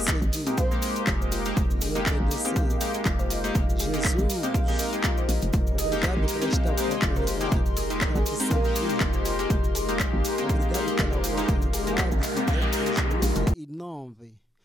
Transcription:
Already playing: F1 G#3 A#3 D#4 G4 A#4 D#5
0.08 kick, clap, closed hi-hat, cabasa
0.22 G#1, cabasa
0.33 open hi-hat, cabasa
0.46 G#3 A#3 C4 D#4 G4, closed hi-hat, cabasa
0.57 C5 F5, kick, closed hi-hat, cabasa
0.71 G#3 A#3 D#4 G4, cabasa
0.82 open hi-hat, cabasa
0.96 closed hi-hat, cabasa
1.07 F1 F4, kick, clap, closed hi-hat, cabasa
1.21 C5, cabasa
1.32 F4, open hi-hat, cabasa
1.45 G#3 A#3 D#4 G4, closed hi-hat, cabasa
1.57 F1 F4 F5, kick, closed hi-hat, cabasa
1.70 cabasa
1.81 G#4, open hi-hat, cabasa
1.95 G#3 A#3 D#4 G4, closed hi-hat, cabasa
2.06 kick, clap, closed hi-hat, cabasa
2.20 G#1
2.31 open hi-hat, cabasa
2.45 G#3 A#3 C4 D#4 G4, closed hi-hat, cabasa
2.56 F5, kick, closed hi-hat, cabasa
2.70 cabasa
2.81 G#3 A#3 D#4 G4, open hi-hat, cabasa
2.94 G#3 A#3 D#4 G4, closed hi-hat, cabasa
3.05 F1 F4, kick, clap, closed hi-hat, cabasa
3.19 C5, cabasa
3.30 F4, open hi-hat, cabasa
3.44 G#3 A#3 D#4 G4, closed hi-hat, cabasa
3.55 F1 F4, kick, closed hi-hat, cabasa
3.69 cabasa
3.79 G#4, open hi-hat, cabasa
3.93 G#3 A#3 D#4 G4, closed hi-hat, cabasa
4.05 kick, clap, closed hi-hat, cabasa
4.18 G#1, cabasa
4.30 open hi-hat, cabasa
4.43 G#3 A#3 C4 D#4 G4, closed hi-hat, cabasa
4.54 F5, kick, closed hi-hat, cabasa
4.68 G#3 A#3 D#4 G4, cabasa
4.79 G#3 A#3 D#4 A#4, open hi-hat, cabasa
4.93 G#3 A#3 D#4 G4, closed hi-hat, cabasa
5.04 G#3 A#3 D#4 F4 G4, kick, clap, closed hi-hat, cabasa
5.17 C5, cabasa
5.29 A#1 F4, open hi-hat, cabasa
5.42 F1, closed hi-hat, cabasa
5.53 F1 F4, kick, closed hi-hat, cabasa
5.67 cabasa
5.78 G#4 D#5 C6, open hi-hat, cabasa
5.92 G#3 A#3 D#4 G4, closed hi-hat, cabasa
6.03 kick, clap, closed hi-hat, cabasa
6.17 G#1
6.28 open hi-hat, cabasa
6.41 G#3 A#3 C4 D#4 G4, closed hi-hat, cabasa
6.53 F5, kick, closed hi-hat, cabasa
6.67 cabasa
6.77 G#3 A#3 D#4 G4 C5, open hi-hat, cabasa
6.91 G#3 A#3 D#4 G4, closed hi-hat, cabasa
7.02 F1 F4, kick, clap, closed hi-hat, cabasa
7.16 A#4 C5, cabasa
7.27 F4, open hi-hat, cabasa
7.40 G#3 A#3 D#4 G4, closed hi-hat, cabasa
7.52 F1 F4, kick, closed hi-hat, cabasa
7.66 cabasa
7.77 G#4, open hi-hat, cabasa
7.90 G#3 A#3 D#4 G4, closed hi-hat, cabasa
8.01 kick, clap, closed hi-hat, cabasa
8.15 G#1 G#4, cabasa
8.26 G#4, open hi-hat, cabasa
8.40 G#3 A#3 C4 D#4 G4, closed hi-hat, cabasa
8.51 A#4 F5, kick, closed hi-hat, cabasa
8.64 G#3 A#3 D#4 G4, cabasa
8.76 open hi-hat, cabasa
8.89 closed hi-hat, cabasa
9.00 F1 F4, kick, clap, closed hi-hat, cabasa
9.13 C5, cabasa
9.25 F4, open hi-hat, cabasa
9.39 G#3 A#3 D#4 G4, closed hi-hat, cabasa
9.50 F1 F4 F5, kick, closed hi-hat, cabasa
9.64 cabasa
9.75 G#4, open hi-hat, cabasa
9.89 G#3 A#3 D#4 G4, closed hi-hat, cabasa
10.00 kick, clap, closed hi-hat, cabasa
10.13 G#1
10.25 open hi-hat, cabasa
10.38 G#3 A#3 C4 D#4 G4, closed hi-hat, cabasa
10.49 F5, kick, closed hi-hat, cabasa
10.62 cabasa
10.74 G#3 A#3 D#4 G4, open hi-hat, cabasa
10.87 G#3 A#3 D#4 G4, closed hi-hat, cabasa
10.99 F1 F4, kick, clap, closed hi-hat, cabasa
11.13 C5, cabasa
11.24 F4, open hi-hat, cabasa
11.37 G#3 A#3 D#4 G4, closed hi-hat, cabasa
11.48 F1 F4, kick, closed hi-hat, noise sweep, cabasa
11.62 cabasa
11.73 G#4, open hi-hat, cabasa
11.87 G#3 A#3 D#4 G4, closed hi-hat, cabasa
11.98 kick, clap, closed hi-hat, cabasa
12.11 G#1, cabasa
12.23 clap, open hi-hat, cabasa
12.36 G#3 A#3 C4 D#4 G4, closed hi-hat, cabasa
12.47 F5, kick, closed hi-hat, cabasa
12.61 G#3 A#3 D#4 G4, cabasa
12.72 G#3 A#3 D#4 A#4, open hi-hat, cabasa
12.86 G#3 A#3 D#4 G4, closed hi-hat, cabasa
12.97 G#3 A#3 D#4 G4, kick, clap, closed hi-hat, cabasa
13.11 G#4, cabasa
13.22 A#1 F4, open hi-hat, cabasa
13.35 F1 F4, closed hi-hat, cabasa
13.43 F1 F4 F5, kick, closed hi-hat
13.47 cabasa

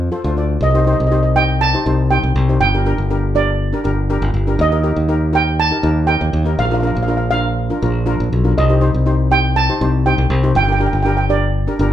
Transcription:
0.12 F4 A4 C5
0.24 D2 F4 A4 C5
0.37 F4 A4 D5
0.61 C2 D#5
0.70 D#4 D#5
0.75 G4 C5 D#5
0.84 D#4 G4 C5 D#5
0.93 D#5
1.00 C2 D#5
1.07 D#5
1.11 D#4 G4 C5 D#5
1.23 D#5
1.36 D#4 G4 D#5 G5
1.61 A5
1.74 D#4 G4 C5
1.86 C2 D#4 G4 C5
2.11 D#4 G4 C5 G5
2.23 C2
2.36 C2
2.49 D#4 G4 C5
2.61 G1 G5
2.74 D4 G4 A#4
2.86 D4 G4 A#4
2.98 G1
3.10 D4 G4 A#4
3.35 D4 G4 A#4 D5
3.73 D4 G4 A#4
3.84 G1 D4 G4 A#4
4.10 D4 G4 A#4
4.22 G1
4.34 G1
4.47 D4 G4 A#4
4.59 D#2 D#5
4.72 D#4 G4 A#4
4.83 D#4 G4 A#4
4.96 D#2
5.09 D#4 G4 A#4
5.33 D#4 G4 A#4 G5
5.60 A5
5.71 D#4 G4 A#4
5.83 D#2 D#4 G4 A#4
6.07 D#4 G4 A#4 G5
6.21 D#2
6.33 D#2
6.45 D#4 G4 A#4
6.59 A#1 F5
6.65 F5
6.70 D4 F4 A#4 F5
6.80 D4 F4 A#4 F5
6.87 F5
6.95 A#1 F5
7.03 F5
7.08 D4 F4 A#4 F5
7.17 F5
7.31 D4 F4 A#4 F5
7.70 D4 F4 A#4
7.82 A#1 D4 F4 A#4
8.06 D4 F4 A#4
8.20 A#1
8.33 B1
8.44 D4 F4 A#4
8.58 C2 D#5
8.69 D#4 G4 C5
8.81 D#4 G4 C5
8.94 C2
9.06 D#4 G4 C5
9.31 D#4 G4 C5 G5
9.56 A5
9.69 D#4 G4 C5
9.81 C2 D#4 G4 C5
10.06 D#4 G4 C5 G5
10.18 C2
10.30 C2
10.43 D#4 G4 C5
10.55 G1 G5
10.64 G5
10.68 D4 G4 A#4
10.72 G5
10.78 D4 G4 A#4 G5
10.86 G5
10.93 G1 G5
11.03 D4 G4 A#4 G5
11.08 G5
11.17 G5
11.29 D4 G4 A#4 D5
11.67 D4 G4 A#4
11.79 G1 D4 G4 A#4

